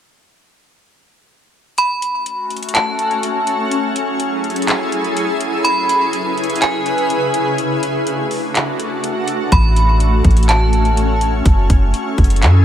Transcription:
1.78 A3 C#4 F#4 B5, closed hi-hat
2.02 closed hi-hat
2.26 closed hi-hat
2.50 closed hi-hat
2.56 closed hi-hat
2.63 closed hi-hat
2.69 closed hi-hat
2.75 A5, clap, closed hi-hat
2.99 closed hi-hat
3.11 closed hi-hat
3.23 closed hi-hat
3.47 closed hi-hat
3.71 F#3 E4 G#4 A4, closed hi-hat
3.96 closed hi-hat
4.20 closed hi-hat
4.44 closed hi-hat
4.50 closed hi-hat
4.56 closed hi-hat
4.62 closed hi-hat
4.68 clap, closed hi-hat
4.92 closed hi-hat
5.04 closed hi-hat
5.17 closed hi-hat
5.41 closed hi-hat
5.64 C#3 C#4 E4 B4 B5, closed hi-hat
5.89 closed hi-hat
6.13 closed hi-hat
6.38 closed hi-hat
6.44 closed hi-hat
6.50 closed hi-hat
6.56 closed hi-hat
6.62 G#5, clap, closed hi-hat
6.86 closed hi-hat
6.98 closed hi-hat
7.10 closed hi-hat
7.34 closed hi-hat
7.58 A3 D4 F#4, closed hi-hat
7.83 closed hi-hat
8.07 closed hi-hat
8.31 open hi-hat
8.55 clap, closed hi-hat
8.80 closed hi-hat
9.04 closed hi-hat
9.28 closed hi-hat
9.52 A1 C#4 B5, kick, closed hi-hat
9.76 closed hi-hat
10.00 closed hi-hat
10.25 A1, kick, closed hi-hat
10.31 closed hi-hat
10.37 closed hi-hat
10.43 closed hi-hat
10.49 A5, clap, closed hi-hat
10.73 closed hi-hat
10.85 closed hi-hat
10.97 closed hi-hat
11.21 closed hi-hat
11.46 F#1 F#3 E4 G#4 A4, kick, closed hi-hat
11.70 F#1, kick, closed hi-hat
11.94 closed hi-hat
12.18 F#1, kick, closed hi-hat
12.24 closed hi-hat
12.30 closed hi-hat
12.36 closed hi-hat
12.42 F#2, clap, closed hi-hat

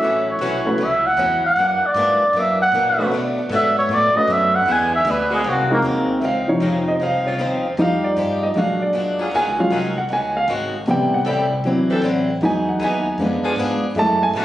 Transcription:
Already playing: A3 C#4 E4 F#4 C#5 E5
0.00 A1 A2 E3 F#3 A3 C#4 F#4
0.05 E4
0.30 C#5
0.39 B1 A2 E3 F#3 A3 C#4 E4 F#4
0.66 A3 C#4 E4 F#4 B4
0.78 C#2 A2 F#3 C#4 E4
0.84 E5
1.07 F#5
1.17 E2 A2 F#3 C#4 E4
1.43 F#5, muted upright bass stroke
1.56 F#2 E3 A#3 D4
1.81 muted upright bass stroke
1.86 D5
1.94 F#2 G#2 E3 A#3 D4
2.20 muted upright bass stroke
2.33 F#2 E3 A#3 D4
2.39 E5
2.62 F#5
2.72 F#2 A#2 E3 A#3 D4
2.98 D3 A3 B3 C#4 D4 F#4 B4
3.11 B2 F#3 A3 D4
3.49 G#2 B2 D3 F#3 A3 B3 D4 F#4 A4
3.55 E5
3.78 C#5
3.89 A2 B2 F#3 A3 D4
3.94 D5
4.15 A3 C#4 D4 F#4 B4 D#5, muted upright bass stroke
4.28 F#2 B2 F#3 A3 D4
4.32 E5
4.55 F#5
4.66 E2 D3 E3 G#3 B3 D4 E4 G#4
4.72 G#5
4.95 E5
5.05 D2 E3 B3 D4 G#4
5.11 B4
5.30 C3 G#3 A#3 F#4
5.34 G#4
5.44 C2 G#2 F#3 A#3 C4
5.49 F#4
5.70 G#3 A#3 C4 D#4 F#4 A#4
5.82 D#2 G#2 F#3 A#3 C4
6.21 C#2 C#3 F3 C4 D#4 E5
6.25 F5
6.48 C3 F3 D#4 C#5
6.60 F2 C#3 F3 C4 D#4
6.88 D#5
7.00 C2 C#3 F3 C4 D#4 F5
7.25 C#3 F3 C4 F4 C#5
7.39 D#2 C#3 F3 C4 D#4
7.77 F2 F3 G3 G#3 D#4 G4
7.82 F5
8.04 D5
8.16 G2 F3 G#3 D#4 G4
8.43 D#5
8.55 A#2 F#3 G#3 D4 F#4 F5
8.82 D5
8.93 F#2 A#2 G#3 D4 F#4
9.19 F#3 C#4 F4 G#4
9.31 D#2 D#3 F#3 G#3 C#4 F4 G#4
9.36 F#4 G#5
9.45 C#2
9.57 A#1 F#3 G#3 C#4 F4 F5
9.70 C2 D#3 F#3 G#3 C#4 F4 F#4 G#4
9.95 F#5, muted upright bass stroke
10.09 C#2 D#3 G#3 C#4 F#4
10.13 G#5
10.37 F5
10.48 G#1 D#3 G#3 C#4 F#4
10.86 A1 A2 C3 G3 B3 C4 E4
10.91 G5
11.14 F#5
11.24 C2 A2 G3 C4 E4 A4
11.29 G5
11.64 D2 D3 E3 F#3 C4 E4
11.89 E3 C4 D4 A4
12.02 A1 D3 F#3 C4 E4
12.41 E2 E3 F#3 G#3 B3 D#4
12.45 G#4 G#5
12.69 F#5
12.80 D#2 E3 B3 D#4 G#4
12.84 G#5
13.18 F2 F3 G#3 B3 D4 G#4
13.43 F3 B3 D4 G#4, muted upright bass stroke
13.56 G#2 F3 B3 D4 G#4
13.95 F#2 E3 G#3 A3 C#4 E4
13.99 A5
14.23 G#5
14.33 F#2 A2 E3 A3 C#4 F#4 A5

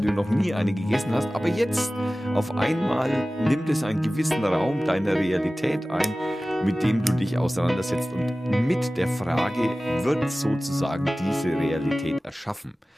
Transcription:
Already playing: G#3 C#4 G#4
0.08 G#2
0.93 B3 D#4 G#4
1.77 B3
2.62 B3 D#4 G#4
3.04 D#4
3.46 D#3
4.31 D#4 F#4 A#4
5.15 D#4
6.00 D#4 F#4 A#4
6.42 F#4
6.84 B2
7.69 B3 D#4 B4
8.53 B3
9.37 B3 D#4 B4
9.80 D#4
10.22 C#3
11.07 C#4 E4 G#4
11.91 C#4

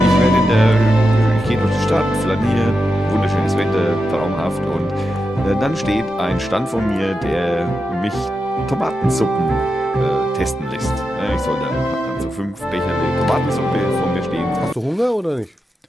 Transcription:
Already playing: F#1 F#2 F#3 B3 C4 D#4 B4 D5 B5
0.50 A1 A2 F#3 A3 C4 D4 D#4 A4 C5 A5
0.96 C4
1.44 G1 G2 D3 A3 B3 D4 A4 C5 A5
2.41 D3 G3 B3 D4 G4 B4 G5
3.41 E4
4.17 D4
4.40 C4
4.88 G3 G4 B4 G5
5.14 B3
5.36 C2 C3 E3 G3 C4 G4 C5 G5
5.82 C2 C3 E3 G3 C4 D4
6.29 C2 C3 E3 G3 A3 C4 E4 A4 C5 A5
6.53 G3 G4 B4 G5
6.75 C2 C3 E3 F3 G3 C4 F4 A4 F5
6.99 G#3 G#4 B4 G#5
7.20 C2 C3 F3 G3 B3 F4 G4 B4 G5
7.67 C2 C3 F3 G3 B3
7.90 F3 F4 A4 F5
8.12 C2 C3 F3 G3 B3 G4 B4 G5
8.57 C2 C3 F3 G3 B3
8.79 A3 A4 C5
8.83 A5
9.03 C2 C3 E3 G3 C4 G4 C5 G5
9.48 C2 C3 E3 G3 A3 C4 A4 C5 A5
9.93 C2 C3 E3 G3 C4 G4 C5 G5
10.38 C2 C3 E3 G3 C4
10.61 A3 A4 C5 A5
10.82 C2 C3 E3 G3 C4
11.26 C2 C3 E3 G3 B3 C4 B4 D5 B5
11.71 C2 C3 E3 G3 C4 E4 C5 E5 C6
12.16 C2 C3 E3 G3 C4
12.60 F1 F2 D3 A3 C4 D4 A4 C5 A5
13.03 C4
13.47 G3 C4 G4 B4 G5
14.30 G5
14.35 F#1 F#2 D#3 F#3 A3 C4 D4 F#4 A4 F#5

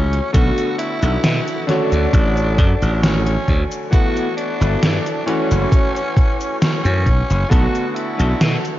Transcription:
Already playing: C#2 E3 A3 C#4 F#4
0.13 closed hi-hat
0.33 B1 D3 A3 B3 D4 F#4 A4, kick, closed hi-hat, cabasa
0.58 closed hi-hat, cabasa
0.79 E4, closed hi-hat
1.02 B1 B3 D4 F#4 A4, closed hi-hat, cabasa
1.24 B2, snare, closed hi-hat, cabasa
1.47 muted clean electric guitar stroke, closed hi-hat, cabasa
1.67 D3 A3 C#4 D4 F#4 A4 C#5, snare, closed hi-hat
1.92 D2, closed hi-hat, cabasa
2.13 A1, kick, closed hi-hat, cabasa
2.37 closed hi-hat, cabasa
2.58 F#2, muted clean electric guitar stroke, kick, closed hi-hat
2.82 A1, closed hi-hat, cabasa
3.02 C#4, snare, closed hi-hat, cabasa
3.25 C#4, closed hi-hat, cabasa
3.48 D2, kick, closed hi-hat
3.72 closed hi-hat, cabasa
3.91 E3 A3 B3 E4 F#4 A4, kick, closed hi-hat, cabasa
4.17 closed hi-hat, cabasa
4.37 D4, closed hi-hat
4.60 G1 B3 E4 F#4 A4, closed hi-hat, cabasa
4.83 G2, snare, closed hi-hat, cabasa
5.05 muted clean electric guitar stroke, closed hi-hat, cabasa
5.26 E3 A3 C#4 E4 F#4 A4, closed hi-hat
5.51 F#1, closed hi-hat, cabasa
5.72 kick, closed hi-hat, cabasa
5.96 closed hi-hat, cabasa
6.16 muted clean electric guitar stroke, kick, closed hi-hat
6.41 closed hi-hat, cabasa
6.61 C#4, snare, closed hi-hat, cabasa
6.84 F#2 C#4, closed hi-hat, cabasa
7.06 B1, kick, closed hi-hat
7.30 F#1, closed hi-hat, cabasa
7.50 B1 D3 A3 B3 D4 F#4 A4, kick, closed hi-hat, cabasa
7.75 closed hi-hat, cabasa
7.90 F#4
7.95 E4, closed hi-hat
8.18 B1 B3 D4 F#4 A4, closed hi-hat, cabasa
8.41 B2, snare, closed hi-hat, cabasa
8.63 muted clean electric guitar stroke, closed hi-hat, cabasa

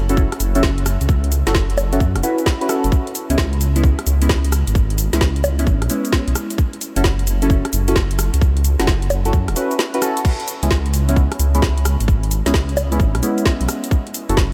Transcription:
Already playing: F#1
0.09 C#4 E4 F#4 A4, closed hi-hat, shaker
0.17 kick, shaker
0.32 cross-stick, closed hi-hat
0.40 F#1, open hi-hat, shaker
0.55 C#4 E4 F#4 A4, closed hi-hat, shaker
0.63 kick, snare, shaker
0.78 closed hi-hat
0.86 cross-stick, open hi-hat, shaker
1.01 C#2, closed hi-hat, shaker
1.09 kick, shaker
1.24 closed hi-hat
1.32 open hi-hat, shaker
1.47 F#1 C#4 E4 F#4 A4, snare, closed hi-hat, shaker
1.55 kick, snare, shaker
1.70 closed hi-hat
1.78 open hi-hat, high bongo, shaker
1.92 C#4 E4 F#4 A4, closed hi-hat, shaker
2.00 F#2, kick, shaker
2.15 E1, cross-stick, closed hi-hat
2.23 C#4 E4 F#4 B4, open hi-hat, shaker
2.38 open hi-hat, shaker
2.46 kick, snare, shaker
2.61 C#4 E4 F#4 B4, closed hi-hat
2.69 C#4 E4 F#4 A4, cross-stick, open hi-hat, shaker
2.84 F#1, closed hi-hat, shaker
2.92 kick, shaker
3.07 closed hi-hat
3.15 open hi-hat, shaker
3.30 C#2 G#3 B3 C#4 E4, closed hi-hat, shaker
3.38 kick, snare, shaker
3.53 closed hi-hat
3.61 open hi-hat, shaker
3.76 G#3 B3 C#4 E4, closed hi-hat, shaker
3.84 kick, shaker
3.99 cross-stick, closed hi-hat
4.07 C#2, open hi-hat, shaker
4.21 G#3 B3 C#4 E4, closed hi-hat, shaker
4.29 kick, snare, shaker
4.44 closed hi-hat
4.52 cross-stick, open hi-hat, shaker
4.67 G#1, closed hi-hat, shaker
4.75 kick, shaker
4.90 closed hi-hat
4.98 open hi-hat, shaker
5.13 C#2 G#3 B3 C#4 E4, snare, closed hi-hat, shaker
5.21 kick, snare, shaker
5.36 closed hi-hat
5.44 open hi-hat, high bongo, shaker
5.59 G#3 B3 C#4 E4, closed hi-hat, shaker
5.67 G#1, kick, shaker
5.82 B1, cross-stick, closed hi-hat
5.90 G#3 B3 C#4 E4, open hi-hat, shaker
6.05 open hi-hat, shaker
6.12 kick, snare, shaker
6.28 B1, closed hi-hat
6.35 cross-stick, open hi-hat, shaker
6.50 closed hi-hat, shaker
6.58 kick, shaker
6.73 closed hi-hat
6.81 open hi-hat, shaker
6.96 F#1 C#4 E4 F#4 A4, closed hi-hat, shaker
7.04 kick, snare, shaker
7.19 closed hi-hat
7.27 open hi-hat, shaker
7.42 C#4 E4 F#4 A4, closed hi-hat, shaker
7.50 kick, shaker
7.65 cross-stick, closed hi-hat
7.73 F#1, open hi-hat, shaker
7.88 C#4 E4 F#4 A4, closed hi-hat, shaker
7.96 kick, snare, shaker
8.11 closed hi-hat
8.19 cross-stick, open hi-hat, shaker
8.34 C#2, closed hi-hat, shaker
8.41 kick, shaker
8.57 closed hi-hat
8.64 open hi-hat, shaker
8.79 F#1 C#4 E4 F#4 A4, snare, closed hi-hat, shaker
8.87 kick, snare, shaker
9.02 closed hi-hat
9.10 open hi-hat, high bongo, shaker
9.25 C#4 E4 F#4 A4, closed hi-hat, shaker
9.33 F#2, kick, shaker
9.48 E1, cross-stick, closed hi-hat
9.56 C#4 E4 F#4 B4, open hi-hat, shaker
9.71 open hi-hat, shaker
9.79 snare, shaker
9.94 C#4 E4 F#4 B4, closed hi-hat
10.02 C#4 E4 F#4 A4, cross-stick, open hi-hat, shaker
10.17 closed hi-hat, shaker
10.25 kick, crash, shaker
10.40 closed hi-hat
10.48 open hi-hat, shaker
10.63 C#2 G#3 B3 C#4 E4, closed hi-hat, shaker
10.71 kick, snare, shaker
10.86 closed hi-hat
10.94 open hi-hat, shaker
11.09 G#3 B3 C#4 E4, closed hi-hat, shaker
11.16 kick, shaker
11.32 cross-stick, closed hi-hat
11.39 C#2, open hi-hat, shaker
11.54 G#3 B3 C#4 E4, closed hi-hat, shaker
11.62 kick, snare, shaker
11.78 closed hi-hat
11.85 cross-stick, open hi-hat, shaker
12.00 G#1, closed hi-hat, shaker
12.08 kick, shaker
12.23 closed hi-hat
12.31 open hi-hat, shaker
12.46 C#2 G#3 B3 C#4 E4, snare, closed hi-hat, shaker
12.54 kick, snare, shaker
12.69 closed hi-hat
12.77 open hi-hat, high bongo, shaker
12.92 G#3 B3 C#4 E4, closed hi-hat, shaker
13.00 G#1, kick, shaker
13.15 B1, cross-stick, closed hi-hat
13.22 G#3 B3 C#4 E4, open hi-hat, shaker
13.38 open hi-hat, shaker
13.45 kick, snare, shaker
13.61 B1, closed hi-hat
13.69 cross-stick, open hi-hat, shaker
13.84 closed hi-hat, shaker
13.91 kick, shaker
14.07 closed hi-hat
14.14 open hi-hat, shaker
14.29 F#1 C#4 E4 F#4 A4, closed hi-hat, shaker
14.37 kick, snare, shaker

